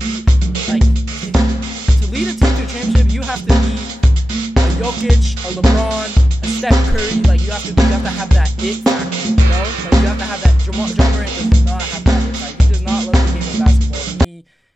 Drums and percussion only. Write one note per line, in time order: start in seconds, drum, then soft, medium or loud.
0.01 open hi-hat medium
0.01 high conga medium
0.15 closed hi-hat soft
0.27 kick loud
0.27 closed hi-hat medium
0.41 closed hi-hat soft
0.41 low conga medium
0.55 open hi-hat loud
0.68 closed hi-hat soft
0.68 high conga medium
0.81 kick loud
0.81 closed hi-hat medium
0.96 closed hi-hat soft
1.07 open hi-hat medium
1.22 closed hi-hat soft
1.22 low conga medium
1.34 kick loud
1.34 snare loud
1.34 closed hi-hat medium
1.34 high conga medium
1.49 closed hi-hat soft
1.62 open hi-hat medium
1.76 open hi-hat medium
1.88 kick medium
1.88 closed hi-hat medium
2.02 closed hi-hat soft
2.15 open hi-hat medium
2.15 high conga medium
2.29 closed hi-hat medium
2.42 kick loud
2.42 snare loud
2.42 closed hi-hat medium
2.56 closed hi-hat soft
2.69 open hi-hat medium
2.82 closed hi-hat medium
2.82 high conga medium
2.82 low conga medium
2.95 kick loud
2.95 closed hi-hat medium
3.09 closed hi-hat soft
3.22 open hi-hat medium
3.36 closed hi-hat medium
3.36 low conga medium
3.48 kick loud
3.48 snare loud
3.48 closed hi-hat medium
3.48 high conga medium
3.63 closed hi-hat soft
3.77 open hi-hat medium
3.89 closed hi-hat soft
4.03 kick loud
4.03 closed hi-hat medium
4.16 closed hi-hat medium
4.29 open hi-hat loud
4.29 high conga medium
4.43 closed hi-hat medium
4.56 kick loud
4.56 snare loud
4.56 closed hi-hat medium
4.70 closed hi-hat medium
4.70 low conga medium
4.83 open hi-hat medium
4.97 closed hi-hat medium
4.97 high conga medium
5.10 kick loud
5.10 closed hi-hat medium
5.25 closed hi-hat medium
5.37 open hi-hat medium
5.50 closed hi-hat medium
5.50 low conga medium
5.63 kick medium
5.63 snare loud
5.63 closed hi-hat medium
5.63 high conga medium
5.77 closed hi-hat soft
5.91 open hi-hat loud
6.05 open hi-hat medium
6.17 kick loud
6.17 closed hi-hat medium
6.31 closed hi-hat medium
6.43 open hi-hat loud
6.43 high conga medium
6.58 closed hi-hat medium
6.71 kick loud
6.71 snare loud
6.71 closed hi-hat medium
6.84 closed hi-hat medium
6.98 open hi-hat loud
7.11 closed hi-hat medium
7.11 high conga medium
7.11 low conga medium
7.24 kick loud
7.24 closed hi-hat medium
7.38 open hi-hat medium
7.51 open hi-hat loud
7.64 closed hi-hat medium
7.64 low conga medium
7.77 kick loud
7.77 snare loud
7.77 closed hi-hat medium
7.77 high conga medium
7.91 closed hi-hat medium
8.05 open hi-hat loud
8.05 low conga medium
8.18 closed hi-hat medium
8.31 kick loud
8.31 closed hi-hat medium
8.45 closed hi-hat medium
8.58 open hi-hat loud
8.58 high conga medium
8.72 closed hi-hat medium
8.86 snare loud
8.86 closed hi-hat medium
8.99 closed hi-hat medium
8.99 low conga medium
9.12 open hi-hat loud
9.25 closed hi-hat medium
9.25 high conga medium
9.38 kick loud
9.38 closed hi-hat medium
9.38 crash medium
9.52 closed hi-hat medium
9.64 open hi-hat medium
9.78 closed hi-hat medium
9.78 low conga medium
9.92 kick loud
9.92 snare loud
9.92 closed hi-hat medium
9.92 high conga medium
10.06 closed hi-hat medium
10.19 open hi-hat medium
10.33 open hi-hat medium
10.45 kick loud
10.45 closed hi-hat medium
10.59 closed hi-hat soft
10.73 open hi-hat medium
10.73 high conga medium
10.87 closed hi-hat medium
10.99 kick loud
10.99 snare loud
10.99 closed hi-hat medium
11.13 closed hi-hat medium
11.27 open hi-hat loud
11.39 closed hi-hat medium
11.39 high conga medium
11.39 low conga medium
11.52 kick loud
11.52 closed hi-hat medium
11.67 closed hi-hat soft
11.79 open hi-hat loud
11.93 closed hi-hat medium
11.93 low conga medium
12.06 kick loud
12.06 snare loud
12.06 closed hi-hat medium
12.06 high conga medium
12.20 closed hi-hat soft
12.34 open hi-hat loud
12.47 closed hi-hat soft
12.60 kick loud
12.60 closed hi-hat medium
12.74 closed hi-hat soft
12.87 open hi-hat loud
12.87 high conga medium
13.00 closed hi-hat medium
13.14 kick loud
13.14 snare loud
13.14 closed hi-hat medium
13.27 closed hi-hat medium
13.27 low conga medium
13.41 open hi-hat loud
13.54 closed hi-hat medium
13.54 high conga medium
13.66 kick loud
13.66 closed hi-hat medium
13.81 closed hi-hat soft
13.93 open hi-hat loud
14.07 closed hi-hat medium
14.07 low conga medium
14.20 kick loud
14.20 snare loud
14.20 closed hi-hat medium
14.20 high conga medium